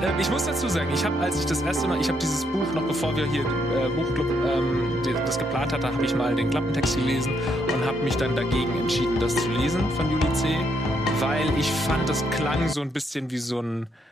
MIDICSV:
0, 0, Header, 1, 7, 480
1, 0, Start_track
1, 0, Tempo, 845070
1, 41, Time_signature, 4, 2, 24, 8
1, 7233, End_track
2, 0, Start_track
2, 0, Title_t, "String section"
2, 0, Program_c, 0, 48
2, 0, Note_on_c, 0, 74, 56
2, 0, Note_on_c, 0, 79, 58
2, 39, Note_on_c, 0, 69, 63
2, 41, Note_on_c, 0, 84, 62
2, 1939, Note_off_c, 0, 74, 0
2, 1940, Note_off_c, 0, 79, 0
2, 1941, Note_off_c, 0, 69, 0
2, 1958, Note_on_c, 0, 70, 64
2, 1959, Note_on_c, 0, 72, 52
2, 1960, Note_on_c, 0, 65, 58
2, 3858, Note_off_c, 0, 84, 0
2, 3861, Note_off_c, 0, 70, 0
2, 3861, Note_off_c, 0, 72, 0
2, 3862, Note_off_c, 0, 65, 0
2, 3884, Note_on_c, 0, 58, 61
2, 3884, Note_on_c, 0, 84, 70
2, 3885, Note_on_c, 0, 77, 61
2, 3887, Note_on_c, 0, 72, 58
2, 5783, Note_off_c, 0, 58, 0
2, 5784, Note_off_c, 0, 77, 0
2, 5785, Note_off_c, 0, 72, 0
2, 5802, Note_on_c, 0, 69, 66
2, 5802, Note_on_c, 0, 76, 67
2, 5803, Note_on_c, 0, 79, 65
2, 7233, Note_off_c, 0, 69, 0
2, 7233, Note_off_c, 0, 76, 0
2, 7233, Note_off_c, 0, 79, 0
2, 7233, Note_off_c, 0, 84, 0
2, 7233, End_track
3, 0, Start_track
3, 0, Title_t, "Alto flute"
3, 0, Program_c, 1, 73
3, 531, Note_on_c, 1, 62, 72
3, 1010, Note_on_c, 1, 60, 74
3, 1019, Note_off_c, 1, 62, 0
3, 1243, Note_off_c, 1, 60, 0
3, 1247, Note_on_c, 1, 60, 70
3, 1468, Note_off_c, 1, 60, 0
3, 1487, Note_on_c, 1, 64, 90
3, 1728, Note_on_c, 1, 65, 90
3, 1736, Note_off_c, 1, 64, 0
3, 3002, Note_off_c, 1, 65, 0
3, 3172, Note_on_c, 1, 61, 84
3, 3864, Note_off_c, 1, 61, 0
3, 3898, Note_on_c, 1, 65, 74
3, 4114, Note_off_c, 1, 65, 0
3, 4137, Note_on_c, 1, 69, 83
3, 4587, Note_off_c, 1, 69, 0
3, 4615, Note_on_c, 1, 67, 82
3, 4832, Note_off_c, 1, 67, 0
3, 4855, Note_on_c, 1, 65, 88
3, 5632, Note_off_c, 1, 65, 0
3, 5814, Note_on_c, 1, 64, 79
3, 6265, Note_off_c, 1, 64, 0
3, 6294, Note_on_c, 1, 64, 76
3, 6985, Note_off_c, 1, 64, 0
3, 7233, End_track
4, 0, Start_track
4, 0, Title_t, "Clean electric guitar"
4, 0, Program_c, 2, 27
4, 3881, Note_on_c, 2, 58, 72
4, 3885, Note_on_c, 2, 70, 60
4, 4124, Note_on_c, 2, 65, 53
4, 4357, Note_off_c, 2, 65, 0
4, 4361, Note_on_c, 2, 60, 46
4, 4363, Note_off_c, 2, 70, 0
4, 4363, Note_on_c, 2, 65, 49
4, 4839, Note_off_c, 2, 60, 0
4, 4841, Note_on_c, 2, 60, 50
4, 5079, Note_off_c, 2, 60, 0
4, 5081, Note_on_c, 2, 60, 48
4, 5314, Note_off_c, 2, 65, 0
4, 5316, Note_off_c, 2, 60, 0
4, 5318, Note_on_c, 2, 60, 51
4, 5321, Note_on_c, 2, 65, 47
4, 5325, Note_on_c, 2, 70, 47
4, 5800, Note_on_c, 2, 48, 70
4, 5801, Note_off_c, 2, 58, 0
4, 5802, Note_off_c, 2, 70, 0
4, 5805, Note_on_c, 2, 67, 56
4, 5849, Note_off_c, 2, 65, 0
4, 6039, Note_on_c, 2, 64, 54
4, 6279, Note_off_c, 2, 64, 0
4, 6280, Note_off_c, 2, 60, 0
4, 6282, Note_on_c, 2, 60, 58
4, 6284, Note_on_c, 2, 64, 53
4, 6288, Note_off_c, 2, 67, 0
4, 6290, Note_on_c, 2, 67, 47
4, 6759, Note_on_c, 2, 57, 58
4, 6995, Note_off_c, 2, 60, 0
4, 7002, Note_on_c, 2, 60, 51
4, 7232, Note_off_c, 2, 60, 0
4, 7233, Note_off_c, 2, 48, 0
4, 7233, Note_off_c, 2, 57, 0
4, 7233, Note_off_c, 2, 64, 0
4, 7233, Note_off_c, 2, 67, 0
4, 7233, End_track
5, 0, Start_track
5, 0, Title_t, "Grand piano"
5, 0, Program_c, 3, 0
5, 0, Control_c, 3, 64, 127
5, 35, Note_on_c, 3, 57, 83
5, 38, Note_on_c, 3, 50, 64
5, 39, Note_on_c, 3, 60, 90
5, 40, Note_on_c, 3, 62, 78
5, 43, Note_on_c, 3, 65, 100
5, 48, Control_c, 3, 64, 0
5, 154, Control_c, 3, 64, 127
5, 494, Note_off_c, 3, 57, 0
5, 496, Note_off_c, 3, 60, 0
5, 497, Note_off_c, 3, 62, 0
5, 498, Note_off_c, 3, 65, 0
5, 519, Note_on_c, 3, 57, 65
5, 521, Note_on_c, 3, 60, 56
5, 524, Note_on_c, 3, 62, 56
5, 526, Note_on_c, 3, 65, 72
5, 737, Note_off_c, 3, 50, 0
5, 976, Note_off_c, 3, 57, 0
5, 977, Note_off_c, 3, 60, 0
5, 979, Note_off_c, 3, 62, 0
5, 980, Note_off_c, 3, 65, 0
5, 997, Note_on_c, 3, 57, 64
5, 999, Note_on_c, 3, 60, 59
5, 1000, Note_on_c, 3, 62, 51
5, 1005, Note_on_c, 3, 67, 67
5, 1456, Note_off_c, 3, 57, 0
5, 1456, Note_off_c, 3, 60, 0
5, 1457, Note_off_c, 3, 62, 0
5, 1459, Note_off_c, 3, 67, 0
5, 1478, Note_on_c, 3, 57, 65
5, 1480, Note_on_c, 3, 60, 57
5, 1481, Note_on_c, 3, 62, 53
5, 1485, Note_on_c, 3, 53, 71
5, 1936, Note_off_c, 3, 57, 0
5, 1937, Note_off_c, 3, 60, 0
5, 1937, Note_off_c, 3, 62, 0
5, 1939, Note_off_c, 3, 53, 0
5, 1959, Note_on_c, 3, 58, 72
5, 1959, Note_on_c, 3, 60, 63
5, 1963, Note_on_c, 3, 46, 47
5, 1963, Note_on_c, 3, 61, 66
5, 1966, Note_on_c, 3, 65, 80
5, 1969, Control_c, 3, 64, 0
5, 2056, Control_c, 3, 64, 127
5, 2416, Note_off_c, 3, 58, 0
5, 2416, Note_off_c, 3, 60, 0
5, 2418, Note_off_c, 3, 61, 0
5, 2420, Note_off_c, 3, 65, 0
5, 2440, Note_on_c, 3, 58, 69
5, 2443, Note_on_c, 3, 60, 63
5, 2445, Note_on_c, 3, 61, 65
5, 2446, Note_on_c, 3, 65, 82
5, 2659, Note_off_c, 3, 46, 0
5, 2897, Note_off_c, 3, 58, 0
5, 2898, Note_off_c, 3, 60, 0
5, 2899, Note_off_c, 3, 61, 0
5, 2900, Note_off_c, 3, 65, 0
5, 2923, Note_on_c, 3, 58, 73
5, 2925, Note_on_c, 3, 61, 65
5, 2925, Note_on_c, 3, 72, 66
5, 2929, Note_on_c, 3, 76, 73
5, 3378, Note_off_c, 3, 58, 0
5, 3379, Note_off_c, 3, 61, 0
5, 3379, Note_off_c, 3, 72, 0
5, 3381, Note_off_c, 3, 76, 0
5, 3403, Note_on_c, 3, 58, 66
5, 3404, Note_on_c, 3, 72, 70
5, 3408, Note_on_c, 3, 61, 61
5, 3410, Note_on_c, 3, 65, 76
5, 3858, Note_off_c, 3, 58, 0
5, 3859, Note_off_c, 3, 72, 0
5, 3861, Note_off_c, 3, 61, 0
5, 3862, Note_off_c, 3, 65, 0
5, 3880, Note_on_c, 3, 53, 59
5, 3883, Note_on_c, 3, 46, 54
5, 3883, Note_on_c, 3, 58, 50
5, 3884, Note_on_c, 3, 60, 50
5, 3887, Note_on_c, 3, 65, 66
5, 3889, Control_c, 3, 64, 0
5, 3974, Control_c, 3, 64, 127
5, 4337, Note_off_c, 3, 53, 0
5, 4338, Note_off_c, 3, 58, 0
5, 4339, Note_off_c, 3, 60, 0
5, 4340, Note_off_c, 3, 65, 0
5, 4359, Note_on_c, 3, 53, 65
5, 4362, Note_on_c, 3, 58, 58
5, 4364, Note_on_c, 3, 60, 55
5, 4366, Note_on_c, 3, 65, 66
5, 4579, Note_off_c, 3, 46, 0
5, 4816, Note_off_c, 3, 53, 0
5, 4818, Note_off_c, 3, 58, 0
5, 4819, Note_off_c, 3, 60, 0
5, 4820, Note_off_c, 3, 65, 0
5, 4838, Note_on_c, 3, 53, 64
5, 4841, Note_on_c, 3, 58, 54
5, 4843, Note_on_c, 3, 60, 57
5, 4845, Note_on_c, 3, 67, 63
5, 5296, Note_off_c, 3, 53, 0
5, 5297, Note_off_c, 3, 58, 0
5, 5298, Note_off_c, 3, 60, 0
5, 5299, Note_off_c, 3, 67, 0
5, 5316, Note_on_c, 3, 53, 58
5, 5317, Note_on_c, 3, 58, 56
5, 5321, Note_on_c, 3, 60, 52
5, 5322, Note_on_c, 3, 65, 70
5, 5775, Note_off_c, 3, 53, 0
5, 5775, Note_off_c, 3, 58, 0
5, 5777, Note_off_c, 3, 60, 0
5, 5778, Note_off_c, 3, 65, 0
5, 5799, Note_on_c, 3, 55, 66
5, 5800, Note_on_c, 3, 57, 56
5, 5802, Note_on_c, 3, 48, 51
5, 5803, Note_on_c, 3, 60, 57
5, 5805, Note_on_c, 3, 64, 72
5, 5809, Control_c, 3, 64, 0
5, 5901, Control_c, 3, 64, 127
5, 6256, Note_off_c, 3, 55, 0
5, 6257, Note_off_c, 3, 57, 0
5, 6258, Note_off_c, 3, 60, 0
5, 6259, Note_off_c, 3, 64, 0
5, 6280, Note_on_c, 3, 55, 64
5, 6282, Note_on_c, 3, 57, 58
5, 6283, Note_on_c, 3, 60, 64
5, 6286, Note_on_c, 3, 64, 69
5, 6499, Note_off_c, 3, 48, 0
5, 6737, Note_off_c, 3, 55, 0
5, 6738, Note_off_c, 3, 57, 0
5, 6738, Note_off_c, 3, 60, 0
5, 6740, Note_off_c, 3, 64, 0
5, 6757, Note_on_c, 3, 55, 58
5, 6759, Note_on_c, 3, 57, 58
5, 6761, Note_on_c, 3, 60, 60
5, 6764, Note_on_c, 3, 67, 74
5, 7215, Note_off_c, 3, 55, 0
5, 7216, Note_off_c, 3, 57, 0
5, 7217, Note_off_c, 3, 60, 0
5, 7219, Note_off_c, 3, 67, 0
5, 7233, End_track
6, 0, Start_track
6, 0, Title_t, "Fretless electric bass"
6, 0, Program_c, 4, 35
6, 44, Note_on_c, 4, 38, 87
6, 380, Note_off_c, 4, 38, 0
6, 402, Note_on_c, 4, 41, 70
6, 739, Note_off_c, 4, 41, 0
6, 765, Note_on_c, 4, 38, 73
6, 1700, Note_off_c, 4, 38, 0
6, 1724, Note_on_c, 4, 33, 73
6, 1946, Note_off_c, 4, 33, 0
6, 1963, Note_on_c, 4, 34, 83
6, 2300, Note_off_c, 4, 34, 0
6, 2324, Note_on_c, 4, 36, 72
6, 2660, Note_off_c, 4, 36, 0
6, 2685, Note_on_c, 4, 34, 72
6, 3140, Note_off_c, 4, 34, 0
6, 3163, Note_on_c, 4, 34, 71
6, 3619, Note_off_c, 4, 34, 0
6, 3642, Note_on_c, 4, 33, 66
6, 3865, Note_off_c, 4, 33, 0
6, 3883, Note_on_c, 4, 34, 75
6, 4579, Note_off_c, 4, 34, 0
6, 4601, Note_on_c, 4, 34, 84
6, 5059, Note_off_c, 4, 34, 0
6, 5084, Note_on_c, 4, 34, 71
6, 5540, Note_off_c, 4, 34, 0
6, 5562, Note_on_c, 4, 34, 68
6, 5785, Note_off_c, 4, 34, 0
6, 5802, Note_on_c, 4, 36, 80
6, 6139, Note_off_c, 4, 36, 0
6, 6162, Note_on_c, 4, 33, 79
6, 6499, Note_off_c, 4, 33, 0
6, 6520, Note_on_c, 4, 31, 82
6, 6759, Note_off_c, 4, 31, 0
6, 6759, Note_on_c, 4, 36, 95
6, 7217, Note_off_c, 4, 36, 0
6, 7233, End_track
7, 0, Start_track
7, 0, Title_t, "Drums"
7, 3881, Note_on_c, 9, 43, 86
7, 3881, Note_on_c, 9, 49, 76
7, 3883, Note_on_c, 9, 36, 85
7, 3938, Note_off_c, 9, 43, 0
7, 3938, Note_off_c, 9, 49, 0
7, 3940, Note_off_c, 9, 36, 0
7, 4244, Note_on_c, 9, 43, 55
7, 4301, Note_off_c, 9, 43, 0
7, 4369, Note_on_c, 9, 37, 96
7, 4426, Note_off_c, 9, 37, 0
7, 4604, Note_on_c, 9, 43, 71
7, 4661, Note_off_c, 9, 43, 0
7, 4840, Note_on_c, 9, 36, 66
7, 4897, Note_off_c, 9, 36, 0
7, 5203, Note_on_c, 9, 43, 57
7, 5260, Note_off_c, 9, 43, 0
7, 5325, Note_on_c, 9, 37, 89
7, 5381, Note_off_c, 9, 37, 0
7, 5444, Note_on_c, 9, 43, 58
7, 5501, Note_off_c, 9, 43, 0
7, 5563, Note_on_c, 9, 43, 54
7, 5620, Note_off_c, 9, 43, 0
7, 5685, Note_on_c, 9, 43, 51
7, 5742, Note_off_c, 9, 43, 0
7, 5802, Note_on_c, 9, 36, 89
7, 5802, Note_on_c, 9, 43, 104
7, 5859, Note_off_c, 9, 36, 0
7, 5859, Note_off_c, 9, 43, 0
7, 6164, Note_on_c, 9, 43, 55
7, 6221, Note_off_c, 9, 43, 0
7, 6286, Note_on_c, 9, 37, 96
7, 6343, Note_off_c, 9, 37, 0
7, 6522, Note_on_c, 9, 43, 69
7, 6578, Note_off_c, 9, 43, 0
7, 6758, Note_on_c, 9, 36, 64
7, 6815, Note_off_c, 9, 36, 0
7, 7124, Note_on_c, 9, 43, 56
7, 7180, Note_off_c, 9, 43, 0
7, 7233, End_track
0, 0, End_of_file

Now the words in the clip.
Ähm, ich muss dazu sagen, ich habe, als ich das erste Mal, ich habe dieses Buch noch bevor wir hier äh, Buchclub ähm, die, das geplant hatten, habe ich mal den Klappentext gelesen und habe mich dann dagegen entschieden, das zu lesen von Juli C., weil ich fand, das klang so ein bisschen wie so ein